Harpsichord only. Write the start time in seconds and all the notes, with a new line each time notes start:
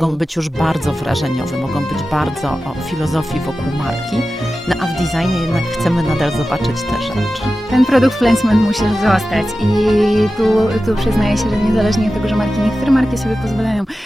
0.56 F2
0.70 C5
0.84 F2 F4
0.98 C5
1.12 F2 A#4
1.25 C5
1.40 F2 G#4
1.53 C5
1.66 G2
1.80 C5
1.93 G2 E4
2.07 C5
2.20 F2
2.34 C5
2.48 F2 F4
2.61 C5
2.75 F2 A#4
2.88 C5
3.02 F2 G#4
3.16 C5
3.29 F2 F4
3.43 C5
3.57 F2 G#4
3.70 F4
3.84 A#2
3.98 A#4
4.11 A#2 C#4
4.26 A#4
4.39 A#2 G#4
4.53 A#4
4.67 A#2 F4
4.81 A#4
4.95 C3
5.09 A4
5.23 C3 D#4
5.36 A4
5.50 A#2
5.64 A#4
5.77 A#2 C#4
5.91 A#4
6.05 A#2 G#4
6.18 A#4
6.32 A#2 F4
6.46 A#4
6.59 A#2 C#4
6.73 A#4
6.87 A#2 F4
7.01 C#4
7.14 G#2
7.28 C5
7.41 G#2 F4
7.55 C5
7.69 G#2 A#4
7.83 C5
7.97 G#2 F4
8.10 C5
8.24 G#2 F4
8.37 C5
8.50 G#2 F4
8.64 C4
8.78 G#2
8.92 C5
9.05 G#2 D4
9.19 C5
9.33 G#2 A#4
9.46 C5
9.60 G#2 F4
9.74 C5
9.87 G#2 D4
10.01 C5
10.15 G#2 F4
10.29 D4
10.42 G2
10.57 B4
10.70 D4
10.83 B4
10.97 C3
11.11 C5
11.25 D#4
11.38 C5
11.53 G2
11.67 G4
11.81 D4
11.95 G4
12.09 C3
12.22 C5
12.36 D#4
12.50 C5
12.64 A#4
12.78 C5
12.92 G4
13.05 C5
13.20 D#4
13.34 C5
13.48 G4
13.62 D#4
13.75 C3